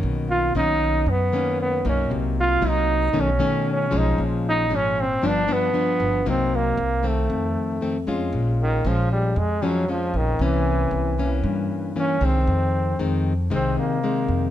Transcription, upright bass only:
X:1
M:4/4
L:1/8
Q:1/4=116
K:Bbm
V:1 name="Upright bass" clef=bass
=B,,,2 B,,,2 ^F,, z2 B,,, | C,,2 C,,2 =B,,, z2 B,,, | B,,,2 A,,,2 =G,,, z2 G,,, | C,,2 C,,2 F,, z2 F,, |
B,,,2 B,,,2 F,, z2 B,,, | C,,2 C,,2 =G,, z2 C,, | F,,2 F,,2 C,, z2 F,, |]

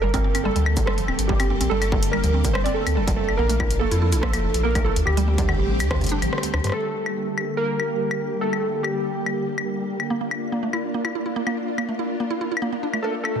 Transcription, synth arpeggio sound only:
X:1
M:4/4
L:1/16
Q:1/4=143
K:Gm
V:1 name="Synth arpeggio sound"
G, C C C G, G, z2 G, F, C z G, C C C | G, G, z2 G, F, C z G, C C C G, G, z2 | B, A, =E z B, E E E B, B, z2 B, A, E z | D, G, G, G, D, D, z2 D, C, D F, D, D,, D D, |
z16 | z16 | B, B, z2 B, A, =E z B, E E E B, B, z2 | B, A, =E z B, E E E B, B, D A, B z2 B,, |]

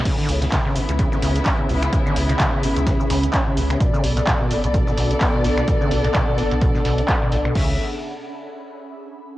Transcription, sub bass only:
X:1
M:4/4
L:1/16
Q:"Swing 16ths" 1/4=128
K:C#phr
V:1 name="Sub bass" clef=bass
z2 C,, z3 G,,, C,, z2 C,, z3 C,, z | z2 C,, z3 G,,, C,, z2 C,, z3 C,, z | z2 B,,, z3 F,,, B,,, z2 B,,, z3 B,,, z | z2 B,,, z3 F,,, B,,, z2 B,,, z3 B,,, z |
C,,2 z12 z2 |]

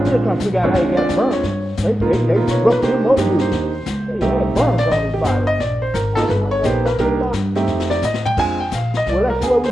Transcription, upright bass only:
X:1
M:4/4
L:1/8
Q:"Swing" 1/4=173
K:Bbmix
V:1 name="Upright bass" clef=bass
B,,,2 (3C,, B,,, A,,, D,,2 F,,2 | G,,2 A,,2 ^A,,2 =B,,2 | C,2 G,,2 E,,2 _D,,2 | C,,2 B,,,2 =A,,,2 G,,,2 |
B,,,2 A,,,2 G,,,2 B,,,2 | C,,2 G,,2 F,,2 =A,,2 | F,,2 B,,,2 C,,2 D,,2 |]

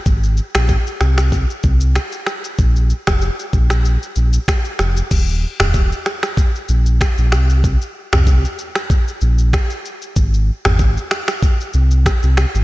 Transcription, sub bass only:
X:1
M:4/4
L:1/16
Q:"Swing 16ths" 1/4=95
K:Bbmix
V:1 name="Sub bass" clef=bass
A,,,3 B,,,2 z C,,4 C,,3 z3 | B,,,3 F,,,2 z B,,,4 B,,,2 z2 F,,,2 | E,,,3 E,,,3 z4 B,,,3 B,,, C,,2- | C,,2 z C,,3 z4 B,,,3 z3 |
A,,,3 A,,,3 z4 C,,3 C,,2 A,,, |]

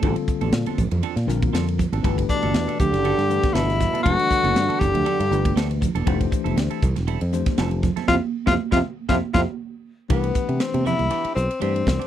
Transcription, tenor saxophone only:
X:1
M:4/4
L:1/16
Q:"Swing 16ths" 1/4=119
K:F
V:1 name="Tenor saxophone"
z16 | z2 D4 G6 E4 | ^F6 G8 z2 | z16 |
F z2 F z F z2 F z F z4 z | [K:C] B,4 C2 E4 C2 C4 |]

